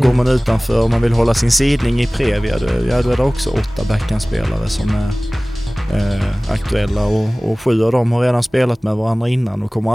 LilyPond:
<<
  \new Staff \with { instrumentName = "Synth drone" } { \time 4/4 \tempo 4 = 136 <e e'>1~ | <e e'>1~ | <e e'>1~ | <e e'>1 |
r1 | }
  \new Staff \with { instrumentName = "Acid bass" } { \clef bass \time 4/4 e,16 r8 ais,16 e16 e,16 e,16 d,16 e,16 r16 d,16 ais,16 e,16 e,16 r8 | e,16 r8 ais,16 e16 e,16 e,16 d,16 e,16 r16 d,16 ais,16 e,16 e,16 r8 | e,16 r8 ais,16 e16 e,16 e,16 d,16 e,16 r16 d,16 ais,16 e,16 e,16 r8 | e,16 r8 ais,16 e16 e,16 e,16 d,16 e,16 r16 e,16 e,16 e,16 g,16 e,8 |
r1 | }
  \new Staff \with { instrumentName = "Sub bass" } { \clef bass \time 4/4 r16 e,,16 e,,16 e,,16 r16 e,,16 e,,16 e,,16 r16 e,,16 e,,16 e,,16 r16 e,,16 e,,16 e,,16 | r16 e,,16 e,,16 e,,16 r16 e,,16 e,,16 e,,16 r16 e,,16 e,,16 e,,16 r16 e,,16 e,,16 e,,16 | r16 e,,16 e,,16 e,,16 r16 e,,16 e,,16 e,,16 r16 e,,16 e,,16 e,,16 r16 e,,16 e,,16 e,,16 | r16 e,,16 e,,16 e,,16 r16 e,,16 e,,16 e,,16 r16 e,,16 e,,16 e,,16 r16 e,,16 e,,8 |
r1 | }
  \new DrumStaff \with { instrumentName = "Drums" } \drummode { \time 4/4 <hc hh bd cymr tamb>16 <hh tamb>16 hho16 <hh tamb>16 <hc hh bd cymr tamb>16 <hh tamb>16 hho16 <hh tamb>16 <hc hh bd cymr tamb>16 <hh tamb>16 hho16 <hh tamb>16 <hc hh bd cymr tamb>16 <hh tamb>16 hho16 <hh tamb>16 | <hc hh bd cymr tamb>16 <hh tamb>16 hho16 <hh tamb>16 <hc hh bd cymr tamb>16 <hh tamb>16 hho16 <hh tamb>16 <hc hh bd cymr tamb>16 <hh tamb>16 hho16 <hh tamb>16 <hc hh bd cymr tamb>16 <hh tamb>16 hho16 <hh tamb>16 | <hc hh bd cymr tamb>16 <hh tamb>16 hho16 <hh tamb>16 <hc hh bd cymr tamb>16 <hh tamb>16 hho16 <hh tamb>16 <hc hh bd cymr tamb>16 <hh tamb>16 hho16 <hh tamb>16 <hc hh bd cymr tamb>16 <hh tamb>16 hho16 <hh tamb>16 | <hc hh bd cymr tamb>16 <hh tamb>16 hho16 <hh tamb>16 <hc hh bd cymr tamb>16 <hh tamb>16 hho16 <hh tamb>16 <hc hh bd cymr tamb>16 <hh tamb>16 hho16 <hh tamb>16 <hc hh bd cymr tamb>16 <hh tamb>16 <cymc bd>8 |
r4 r4 r4 r4 | }
>>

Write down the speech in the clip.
går man utanför och man vill hålla sin sidning i Previa, då, ja, då är det också åtta backhandspelare som är eh, aktuella och, och sju av dem har redan spelat med varandra innan och kommer